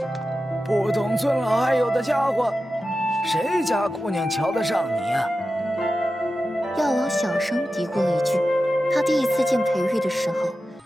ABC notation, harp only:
X:1
M:12/8
L:1/16
Q:3/8=46
K:C
V:1 name="Harp"
[Gcdeg]6 [dgbd']16- [dgbd']2- | [dgbd']2 [cfac']4 [Begb]6 [Adfa]6 [cfac']6 |]
V:2 name="Harp"
[C,CD] B, E F E B, C B, A, B, D B, G, B, E F E B, C B, A, B, D B, | G,, A, F G F A, B, A, G, A, D A, D, A, F G F A, B, A, G, A, D A, |]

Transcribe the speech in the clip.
不懂尊老爱幼的家伙，谁家姑娘瞧得上你呀？药老小声嘀咕了一句：“他第一次见裴玉的时候，